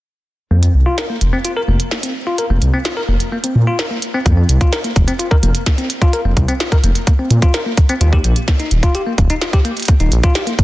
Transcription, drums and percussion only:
0.63 closed hi-hat medium
0.98 snare loud
0.98 closed hi-hat medium
1.21 closed hi-hat medium
1.45 closed hi-hat medium
1.80 closed hi-hat medium
1.91 snare loud
2.03 closed hi-hat loud
2.38 closed hi-hat medium
2.62 closed hi-hat medium
2.85 snare loud
2.85 closed hi-hat medium
3.20 closed hi-hat medium
3.44 closed hi-hat medium
3.79 snare loud
3.79 closed hi-hat medium
4.02 closed hi-hat medium
4.26 kick loud
4.26 closed hi-hat medium
4.49 closed hi-hat medium
4.61 kick loud
4.61 closed hi-hat medium
4.73 snare loud
4.73 closed hi-hat medium
4.84 closed hi-hat soft
4.96 kick loud
4.96 closed hi-hat medium
5.08 closed hi-hat medium
5.20 closed hi-hat medium
5.31 kick loud
5.43 closed hi-hat medium
5.55 closed hi-hat medium
5.66 kick loud
5.66 snare loud
5.66 closed hi-hat medium
5.78 closed hi-hat soft
5.90 closed hi-hat medium
6.02 kick loud
6.02 closed hi-hat medium
6.13 closed hi-hat medium
6.37 kick loud
6.37 closed hi-hat medium
6.48 closed hi-hat medium
6.60 snare loud
6.60 closed hi-hat medium
6.72 kick loud
6.72 closed hi-hat soft
6.84 closed hi-hat medium
6.95 closed hi-hat medium
7.07 kick loud
7.07 closed hi-hat medium
7.31 closed hi-hat medium
7.42 kick loud
7.42 closed hi-hat medium
7.54 snare loud
7.54 closed hi-hat medium
7.77 kick loud
7.77 closed hi-hat medium
7.89 closed hi-hat medium
8.01 closed hi-hat medium
8.13 kick loud
8.24 closed hi-hat medium
8.36 closed hi-hat medium
8.48 kick loud
8.48 snare loud
8.48 closed hi-hat medium
8.60 closed hi-hat soft
8.71 closed hi-hat medium
8.83 kick loud
8.83 closed hi-hat medium
8.95 closed hi-hat medium
9.18 kick loud
9.18 closed hi-hat medium
9.30 closed hi-hat medium
9.41 snare loud
9.41 closed hi-hat medium
9.53 kick loud
9.53 closed hi-hat soft
9.65 closed hi-hat medium
9.77 closed hi-hat soft
9.80 closed hi-hat soft
9.82 closed hi-hat soft
9.85 closed hi-hat soft
9.88 kick loud
9.88 closed hi-hat medium
10.00 closed hi-hat soft
10.12 closed hi-hat medium
10.23 kick loud
10.23 closed hi-hat medium
10.35 snare loud
10.35 closed hi-hat medium
10.47 closed hi-hat soft
10.59 kick loud
10.59 closed hi-hat medium

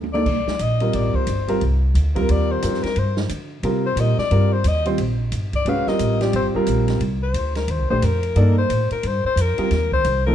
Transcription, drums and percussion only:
0.03 high tom medium
0.15 high tom medium
0.26 kick medium
0.26 crash medium
0.47 snare medium
0.59 hi-hat pedal soft
0.59 ride medium
0.80 ride soft
0.93 ride medium
1.14 kick medium
1.27 hi-hat pedal medium
1.27 ride medium
1.48 ride soft
1.61 ride medium
1.95 hi-hat pedal soft
1.95 ride medium
2.16 kick medium
2.16 ride soft
2.29 ride medium
2.62 hi-hat pedal medium
2.62 ride medium
2.74 snare soft
2.83 snare soft
2.83 ride soft
2.96 ride medium
3.17 snare medium
3.29 hi-hat pedal medium
3.29 ride medium
3.63 ride medium
3.97 hi-hat pedal medium
3.97 ride medium
4.18 snare soft
4.31 ride medium
4.64 hi-hat pedal medium
4.64 ride medium
4.85 ride soft
4.98 ride medium
5.32 hi-hat pedal medium
5.32 ride medium
5.53 kick medium
5.53 ride soft
5.66 ride medium
5.87 snare soft
5.99 hi-hat pedal medium
5.99 ride medium
6.21 snare soft
6.21 ride soft
6.33 ride medium
6.66 hi-hat pedal medium
6.66 ride medium
6.88 snare soft
6.88 ride soft
7.00 ride medium
7.34 hi-hat pedal medium
7.34 ride medium
7.55 snare soft
7.55 ride soft
7.68 ride medium
8.02 hi-hat pedal medium
8.02 ride medium
8.23 ride soft
8.36 ride medium
8.70 hi-hat pedal medium
8.70 ride medium
8.91 ride soft
9.03 ride medium
9.37 hi-hat pedal medium
9.37 ride medium
9.58 ride soft
9.71 snare soft
9.71 ride medium
9.92 kick medium
10.04 hi-hat pedal medium
10.04 ride medium

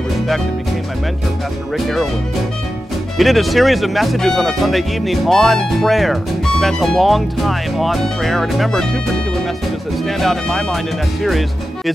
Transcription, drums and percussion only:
0.09 kick soft
0.09 snare medium
0.09 hi-hat pedal medium
0.27 snare soft
0.38 brush sweep medium
0.38 kick soft
0.38 snare medium
0.66 kick soft
0.66 snare medium
0.66 hi-hat pedal medium
0.82 snare soft
0.94 brush sweep soft
0.94 kick soft
0.94 snare soft
1.22 kick soft
1.22 snare medium
1.22 hi-hat pedal medium
1.39 snare soft
1.50 brush sweep soft
1.50 kick soft
1.50 snare medium
1.78 kick soft
1.78 snare medium
1.78 hi-hat pedal medium
1.95 snare soft
2.07 brush sweep soft
2.07 kick soft
2.07 snare soft
2.35 kick soft
2.35 snare medium
2.35 hi-hat pedal medium
2.63 brush sweep medium
2.63 kick soft
2.63 snare soft
2.91 kick soft
2.91 snare medium
2.91 hi-hat pedal medium
3.08 snare soft
3.19 brush sweep medium
3.19 kick soft
3.19 snare soft
3.46 kick soft
3.46 snare medium
3.46 hi-hat pedal medium
3.74 brush sweep medium
3.74 kick soft
3.74 snare soft
4.02 kick soft
4.02 snare medium
4.02 hi-hat pedal medium
4.30 brush sweep medium
4.30 kick soft
4.30 snare soft
4.57 kick soft
4.57 snare medium
4.57 hi-hat pedal medium
4.75 snare soft
4.86 brush sweep medium
4.86 kick soft
4.86 snare medium
5.13 kick soft
5.13 snare medium
5.13 hi-hat pedal medium
5.42 brush sweep soft
5.42 kick soft
5.42 snare soft
5.70 kick soft
5.70 snare medium
5.70 hi-hat pedal medium
5.99 high tom medium
6.15 floor tom medium
6.26 snare medium
6.26 hi-hat pedal medium
6.42 kick medium
6.42 crash medium
6.54 brush sweep medium
6.54 kick soft
6.54 snare soft
6.81 kick soft
6.81 snare medium
6.81 hi-hat pedal medium
7.09 brush sweep medium
7.09 kick soft
7.09 snare soft
7.37 kick soft
7.37 snare medium
7.37 hi-hat pedal medium
7.55 snare soft
7.65 brush sweep medium
7.65 kick soft
7.65 snare medium
7.93 kick soft
7.93 snare medium
7.93 hi-hat pedal medium
8.10 snare soft
8.21 brush sweep medium
8.21 kick soft
8.21 snare medium
8.50 kick soft
8.50 snare medium
8.50 hi-hat pedal medium
8.77 brush sweep medium
8.77 kick soft
8.77 snare medium
9.06 kick soft
9.06 snare medium
9.06 hi-hat pedal medium
9.33 brush sweep medium
9.33 kick soft
9.33 snare medium
9.62 kick soft
9.62 snare medium
9.62 hi-hat pedal medium
9.79 snare soft
9.90 brush sweep soft
9.90 kick soft
9.90 snare soft
10.18 kick soft
10.18 snare medium
10.18 hi-hat pedal medium
10.35 snare soft
10.46 brush sweep medium
10.46 kick soft
10.46 snare medium
10.74 hi-hat pedal medium
10.74 high tom medium
10.91 high tom medium
11.02 brush sweep medium
11.02 kick medium
11.02 snare medium
11.02 crash medium
11.30 kick soft
11.30 snare medium
11.30 hi-hat pedal medium
11.48 snare soft
11.59 brush sweep medium
11.59 kick soft
11.59 snare soft

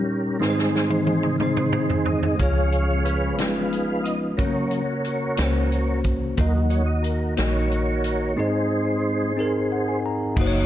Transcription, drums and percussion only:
0.42 snare soft
0.59 snare soft
0.76 snare soft
0.90 high tom medium
1.07 high tom medium
1.23 mid tom medium
1.40 mid tom medium
1.57 mid tom medium
1.73 mid tom medium
1.90 floor tom medium
2.06 floor tom medium
2.23 floor tom medium
2.39 kick medium
2.39 closed hi-hat medium
2.72 closed hi-hat soft
3.05 closed hi-hat medium
3.38 snare medium
3.38 closed hi-hat medium
3.72 closed hi-hat soft
4.05 closed hi-hat medium
4.38 kick medium
4.38 closed hi-hat medium
4.71 closed hi-hat soft
5.04 closed hi-hat medium
5.37 snare medium
5.37 closed hi-hat medium
5.72 closed hi-hat soft
6.04 kick medium
6.04 closed hi-hat medium
6.37 kick medium
6.37 closed hi-hat medium
6.70 closed hi-hat soft
7.04 closed hi-hat medium
7.37 snare medium
7.37 closed hi-hat medium
7.71 closed hi-hat soft
8.04 closed hi-hat medium
10.37 kick loud
10.37 crash medium

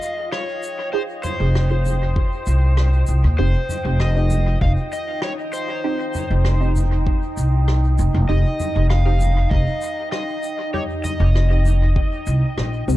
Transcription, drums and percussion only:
0.02 shaker medium
0.32 cross-stick medium
0.63 shaker medium
1.24 mid tom medium
1.24 shaker medium
1.55 cross-stick medium
1.86 mid tom medium
1.86 shaker medium
2.16 kick loud
2.46 shaker medium
2.77 cross-stick medium
3.07 shaker medium
3.69 mid tom medium
3.69 shaker medium
4.00 cross-stick medium
4.30 mid tom medium
4.30 shaker medium
4.61 kick loud
4.93 shaker medium
5.22 cross-stick medium
5.53 shaker medium
6.14 mid tom medium
6.14 shaker medium
6.45 cross-stick medium
6.76 mid tom medium
6.76 shaker medium
7.07 kick loud
7.37 shaker medium
7.68 cross-stick medium
7.98 shaker medium
8.60 mid tom medium
8.60 shaker medium
8.90 cross-stick medium
9.20 mid tom medium
9.20 shaker medium
9.51 kick loud
9.81 shaker medium
10.12 cross-stick medium
10.43 shaker medium
10.74 mid tom medium
11.04 mid tom medium
11.04 shaker medium
11.36 cross-stick medium
11.65 mid tom medium
11.65 shaker medium
11.96 kick loud
12.27 shaker medium
12.58 cross-stick medium
12.89 shaker medium

